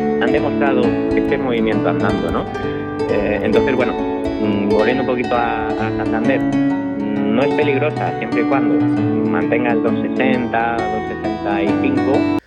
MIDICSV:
0, 0, Header, 1, 2, 480
1, 0, Start_track
1, 0, Tempo, 452148
1, 876, Time_signature, 3, 2, 24, 8
1, 13149, End_track
2, 0, Start_track
2, 0, Title_t, "Steel-string acoustic guitar"
2, 0, Program_c, 0, 25
2, 0, Note_on_c, 0, 38, 80
2, 0, Note_on_c, 0, 50, 68
2, 0, Note_on_c, 0, 57, 44
2, 0, Note_on_c, 0, 66, 99
2, 229, Note_on_c, 0, 62, 45
2, 286, Note_off_c, 0, 66, 0
2, 290, Note_on_c, 0, 64, 87
2, 384, Note_off_c, 0, 62, 0
2, 396, Note_on_c, 0, 62, 77
2, 404, Note_on_c, 0, 45, 71
2, 691, Note_off_c, 0, 57, 0
2, 704, Note_on_c, 0, 57, 51
2, 859, Note_off_c, 0, 57, 0
2, 863, Note_off_c, 0, 45, 0
2, 870, Note_off_c, 0, 64, 0
2, 874, Note_off_c, 0, 50, 0
2, 876, Note_off_c, 0, 62, 0
2, 876, Note_on_c, 0, 45, 75
2, 877, Note_off_c, 0, 38, 0
2, 880, Note_on_c, 0, 61, 99
2, 888, Note_on_c, 0, 52, 54
2, 892, Note_on_c, 0, 57, 56
2, 1165, Note_off_c, 0, 61, 0
2, 1178, Note_on_c, 0, 61, 86
2, 1350, Note_off_c, 0, 52, 0
2, 1362, Note_on_c, 0, 52, 76
2, 1658, Note_off_c, 0, 57, 0
2, 1670, Note_on_c, 0, 57, 50
2, 1824, Note_off_c, 0, 61, 0
2, 1828, Note_on_c, 0, 62, 86
2, 1834, Note_off_c, 0, 45, 0
2, 1838, Note_on_c, 0, 47, 58
2, 2121, Note_off_c, 0, 47, 0
2, 2121, Note_on_c, 0, 64, 88
2, 2126, Note_on_c, 0, 45, 67
2, 2132, Note_off_c, 0, 62, 0
2, 2218, Note_off_c, 0, 64, 0
2, 2223, Note_on_c, 0, 67, 110
2, 2301, Note_off_c, 0, 52, 0
2, 2306, Note_off_c, 0, 57, 0
2, 2311, Note_on_c, 0, 43, 76
2, 2314, Note_off_c, 0, 45, 0
2, 2617, Note_on_c, 0, 59, 42
2, 2688, Note_off_c, 0, 67, 0
2, 2700, Note_on_c, 0, 67, 94
2, 2791, Note_on_c, 0, 50, 74
2, 3177, Note_on_c, 0, 69, 92
2, 3269, Note_off_c, 0, 43, 0
2, 3273, Note_off_c, 0, 69, 0
2, 3274, Note_on_c, 0, 42, 63
2, 3278, Note_on_c, 0, 71, 97
2, 3561, Note_off_c, 0, 42, 0
2, 3566, Note_on_c, 0, 43, 69
2, 3667, Note_off_c, 0, 67, 0
2, 3739, Note_on_c, 0, 45, 78
2, 3741, Note_off_c, 0, 59, 0
2, 3745, Note_off_c, 0, 71, 0
2, 3748, Note_on_c, 0, 61, 54
2, 3749, Note_on_c, 0, 69, 102
2, 3756, Note_off_c, 0, 43, 0
2, 3757, Note_on_c, 0, 64, 56
2, 3758, Note_off_c, 0, 50, 0
2, 4030, Note_off_c, 0, 64, 0
2, 4034, Note_on_c, 0, 66, 98
2, 4218, Note_off_c, 0, 61, 0
2, 4230, Note_on_c, 0, 61, 63
2, 4507, Note_off_c, 0, 69, 0
2, 4511, Note_on_c, 0, 64, 98
2, 4698, Note_off_c, 0, 45, 0
2, 4711, Note_on_c, 0, 45, 62
2, 4989, Note_off_c, 0, 64, 0
2, 4993, Note_on_c, 0, 69, 92
2, 5008, Note_off_c, 0, 66, 0
2, 5084, Note_on_c, 0, 66, 102
2, 5176, Note_off_c, 0, 61, 0
2, 5190, Note_off_c, 0, 69, 0
2, 5191, Note_on_c, 0, 38, 76
2, 5195, Note_on_c, 0, 50, 54
2, 5198, Note_off_c, 0, 45, 0
2, 5549, Note_off_c, 0, 66, 0
2, 5562, Note_on_c, 0, 66, 101
2, 5659, Note_off_c, 0, 50, 0
2, 5671, Note_on_c, 0, 50, 70
2, 6048, Note_on_c, 0, 64, 75
2, 6131, Note_off_c, 0, 66, 0
2, 6131, Note_on_c, 0, 62, 67
2, 6147, Note_on_c, 0, 45, 67
2, 6416, Note_off_c, 0, 62, 0
2, 6429, Note_on_c, 0, 62, 86
2, 6628, Note_off_c, 0, 62, 0
2, 6629, Note_off_c, 0, 45, 0
2, 6629, Note_on_c, 0, 61, 94
2, 6631, Note_off_c, 0, 64, 0
2, 6633, Note_on_c, 0, 49, 79
2, 6638, Note_off_c, 0, 38, 0
2, 6638, Note_off_c, 0, 50, 0
2, 6913, Note_off_c, 0, 61, 0
2, 6926, Note_on_c, 0, 61, 92
2, 7112, Note_on_c, 0, 54, 68
2, 7118, Note_off_c, 0, 49, 0
2, 7423, Note_off_c, 0, 54, 0
2, 7428, Note_on_c, 0, 54, 45
2, 7601, Note_on_c, 0, 49, 65
2, 7872, Note_on_c, 0, 69, 93
2, 7969, Note_on_c, 0, 66, 100
2, 8059, Note_off_c, 0, 49, 0
2, 8064, Note_off_c, 0, 54, 0
2, 8068, Note_off_c, 0, 69, 0
2, 8074, Note_off_c, 0, 61, 0
2, 8084, Note_on_c, 0, 47, 88
2, 8092, Note_on_c, 0, 59, 59
2, 8376, Note_off_c, 0, 59, 0
2, 8389, Note_on_c, 0, 59, 49
2, 8442, Note_off_c, 0, 66, 0
2, 8455, Note_on_c, 0, 66, 103
2, 8561, Note_on_c, 0, 50, 72
2, 8562, Note_off_c, 0, 47, 0
2, 8833, Note_on_c, 0, 62, 88
2, 9043, Note_on_c, 0, 49, 69
2, 9330, Note_off_c, 0, 66, 0
2, 9339, Note_off_c, 0, 49, 0
2, 9343, Note_on_c, 0, 47, 66
2, 9502, Note_off_c, 0, 59, 0
2, 9512, Note_off_c, 0, 47, 0
2, 9516, Note_on_c, 0, 45, 80
2, 9523, Note_on_c, 0, 57, 58
2, 9810, Note_off_c, 0, 57, 0
2, 9822, Note_on_c, 0, 57, 46
2, 9980, Note_off_c, 0, 50, 0
2, 9993, Note_on_c, 0, 50, 67
2, 9997, Note_off_c, 0, 45, 0
2, 10280, Note_off_c, 0, 57, 0
2, 10293, Note_on_c, 0, 57, 50
2, 10454, Note_off_c, 0, 57, 0
2, 10464, Note_off_c, 0, 62, 0
2, 10474, Note_off_c, 0, 50, 0
2, 10479, Note_on_c, 0, 45, 67
2, 10488, Note_on_c, 0, 61, 61
2, 10788, Note_on_c, 0, 57, 58
2, 10939, Note_off_c, 0, 61, 0
2, 10941, Note_off_c, 0, 57, 0
2, 10957, Note_off_c, 0, 45, 0
2, 10967, Note_on_c, 0, 40, 75
2, 10974, Note_on_c, 0, 67, 84
2, 11250, Note_on_c, 0, 52, 59
2, 11444, Note_off_c, 0, 67, 0
2, 11449, Note_on_c, 0, 66, 101
2, 11751, Note_on_c, 0, 59, 51
2, 11921, Note_off_c, 0, 66, 0
2, 11935, Note_on_c, 0, 64, 79
2, 12216, Note_on_c, 0, 55, 51
2, 12369, Note_off_c, 0, 52, 0
2, 12376, Note_off_c, 0, 40, 0
2, 12387, Note_on_c, 0, 43, 89
2, 12390, Note_off_c, 0, 59, 0
2, 12394, Note_on_c, 0, 50, 58
2, 12395, Note_off_c, 0, 55, 0
2, 12403, Note_off_c, 0, 64, 0
2, 12403, Note_on_c, 0, 59, 53
2, 12409, Note_on_c, 0, 62, 93
2, 12678, Note_off_c, 0, 50, 0
2, 12690, Note_on_c, 0, 50, 61
2, 12709, Note_on_c, 0, 66, 100
2, 12881, Note_off_c, 0, 66, 0
2, 12888, Note_on_c, 0, 64, 107
2, 13149, Note_off_c, 0, 43, 0
2, 13149, Note_off_c, 0, 50, 0
2, 13149, Note_off_c, 0, 59, 0
2, 13149, Note_off_c, 0, 62, 0
2, 13149, Note_off_c, 0, 64, 0
2, 13149, End_track
0, 0, End_of_file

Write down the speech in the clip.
han demostrado ese movimiento andando, ¿no? Eh, entonces, bueno, mm, volviendo un poquito a, a Santander, no es peligrosa siempre y cuando mantenga el 260, 265